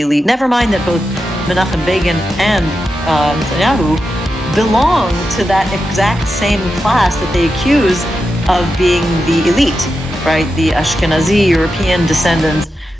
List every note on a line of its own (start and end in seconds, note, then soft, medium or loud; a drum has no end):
0.60 0.88 C2 loud
0.60 0.87 C3 medium
0.60 0.88 G3 loud
0.60 0.89 C4 loud
0.60 kick loud
0.60 open hi-hat medium
0.89 1.16 C2 medium
0.89 1.12 C3 medium
0.89 1.12 G3 medium
0.89 open hi-hat medium
1.16 1.44 A#1 medium
1.16 1.44 A#2 medium
1.16 1.45 F3 medium
1.16 1.45 A#3 medium
1.16 snare loud
1.45 1.71 C2 medium
1.45 1.68 C3 medium
1.45 1.68 G3 medium
1.45 open hi-hat medium
1.72 2.00 F2 medium
1.72 2.00 F3 medium
1.72 2.00 C4 loud
1.72 2.00 F4 loud
1.72 kick loud
1.72 open hi-hat medium
2.01 2.28 G2 loud
2.01 2.28 G3 medium
2.01 2.29 D4 loud
2.01 2.29 G4 loud
2.01 kick medium
2.01 open hi-hat medium
2.29 2.56 C2 medium
2.29 2.52 C3 medium
2.29 2.52 G3 medium
2.29 snare loud
2.29 open hi-hat medium
2.57 2.84 F2 medium
2.57 2.85 F3 loud
2.57 2.85 C4 loud
2.57 2.85 F4 loud
2.57 kick medium
2.57 open hi-hat medium
2.85 3.38 D#2 medium
2.85 3.40 D#3 medium
2.85 3.41 A#3 loud
2.85 3.41 D#4 loud
2.85 kick loud
2.85 open hi-hat medium
3.14 open hi-hat medium
3.41 3.68 C2 loud
3.41 3.68 C3 medium
3.41 3.69 G3 loud
3.41 3.69 C4 loud
3.41 snare loud
3.69 3.96 C2 medium
3.69 3.92 C3 medium
3.69 3.92 G3 medium
3.69 open hi-hat medium
3.97 4.24 A#1 loud
3.97 4.24 A#2 medium
3.97 4.25 F3 medium
3.97 4.25 A#3 medium
3.97 kick loud
4.25 4.78 C2 medium
4.25 4.81 C3 loud
4.25 4.81 G3 loud
4.25 4.81 C4 loud
4.25 kick loud
4.25 open hi-hat medium
4.54 snare loud
4.54 open hi-hat medium
4.81 5.08 A#2 medium
4.81 5.09 A#3 loud
4.81 5.09 F4 loud
4.81 5.09 A#4 loud
4.81 kick loud
5.09 5.37 A#1 medium
5.09 5.36 A#2 medium
5.09 5.37 F3 loud
5.09 5.37 A#3 loud
5.09 kick loud
5.09 crash loud
5.37 5.65 A#1 medium
5.37 5.60 A#2 medium
5.37 5.60 F3 medium
5.37 open hi-hat medium
5.66 5.93 G1 loud
5.66 5.93 G2 medium
5.66 5.93 D3 medium
5.66 5.93 G3 loud
5.66 snare loud
5.66 open hi-hat medium
5.94 6.21 A#1 medium
5.94 6.16 A#2 medium
5.94 6.17 F3 medium
5.94 open hi-hat medium
6.22 6.48 D2 loud
6.22 6.49 D3 medium
6.22 6.50 A3 medium
6.22 6.50 D4 loud
6.22 kick loud
6.22 open hi-hat medium
6.50 6.76 F2 loud
6.50 6.77 F3 loud
6.50 6.77 C4 loud
6.50 6.78 F4 loud
6.50 kick loud
6.50 open hi-hat medium
6.78 7.05 A#1 medium
6.78 7.01 A#2 medium
6.78 7.01 F3 medium
6.78 snare loud
6.78 open hi-hat medium
7.06 7.32 D2 medium
7.06 7.32 D3 medium
7.06 7.33 A3 medium
7.06 7.34 D4 loud
7.06 kick loud
7.33 7.87 C2 loud
7.33 7.89 C3 loud
7.33 7.89 G3 loud
7.33 7.89 C4 loud
7.33 kick medium
7.33 open hi-hat medium
7.62 open hi-hat medium
7.89 8.17 A#1 medium
7.89 8.17 A#2 loud
7.89 8.17 F3 medium
7.89 8.17 A#3 loud
7.89 snare loud
7.89 open hi-hat medium
8.18 8.45 A#1 medium
8.18 8.41 A#2 medium
8.18 8.41 F3 medium
8.18 open hi-hat medium
8.44 8.73 G1 loud
8.44 8.72 G2 medium
8.44 8.72 D3 medium
8.44 8.72 G3 medium
8.44 kick loud
8.44 open hi-hat medium
8.73 9.27 A#1 medium
8.73 9.29 A#2 loud
8.73 9.29 F3 medium
8.73 9.29 A#3 medium
8.73 kick loud
9.03 snare loud
9.03 open hi-hat medium
9.29 9.57 G2 medium
9.29 9.57 G3 medium
9.29 9.58 D4 loud
9.29 9.58 G4 loud
9.29 snare medium
9.45 snare medium
9.58 9.85 F1 loud
9.58 9.85 F2 loud
9.58 9.85 C3 medium
9.58 9.86 F3 loud
9.58 kick loud
9.58 crash loud
9.86 10.13 F1 medium
9.86 10.09 F2 medium
9.86 10.09 C3 medium
9.86 open hi-hat medium
10.13 10.41 D#2 medium
10.13 10.41 D#3 medium
10.13 10.42 A#3 medium
10.13 10.42 D#4 loud
10.13 snare loud
10.13 open hi-hat medium
10.42 10.69 F1 medium
10.42 10.65 F2 medium
10.42 10.65 C3 medium
10.42 open hi-hat medium
10.69 10.97 A#1 loud
10.69 10.97 A#2 medium
10.69 10.97 F3 medium
10.69 10.98 A#3 loud
10.69 kick loud
10.69 open hi-hat medium
10.98 11.25 C2 medium
10.98 11.26 C3 medium
10.98 11.26 G3 loud
10.98 11.26 C4 loud
10.98 kick loud
10.98 open hi-hat medium
11.27 11.53 F1 medium
11.27 11.49 F2 medium
11.27 11.49 C3 medium
11.27 snare loud
11.27 open hi-hat medium
11.54 11.81 A#1 medium
11.54 11.82 A#2 medium
11.54 11.82 F3 medium
11.54 11.82 A#3 loud
11.54 kick loud
11.83 12.09 B1 medium
11.83 12.10 B2 medium
11.83 12.10 F#3 loud
11.83 12.10 B3 loud
11.83 kick medium
11.83 open hi-hat medium
12.10 12.37 F1 loud
12.10 12.38 F2 medium
12.10 12.38 C3 loud
12.10 12.39 F3 loud
12.10 open hi-hat medium
12.39 12.64 C2 medium
12.39 12.64 C3 medium
12.39 12.64 G3 loud
12.39 12.64 C4 medium
12.39 snare loud
12.39 open hi-hat medium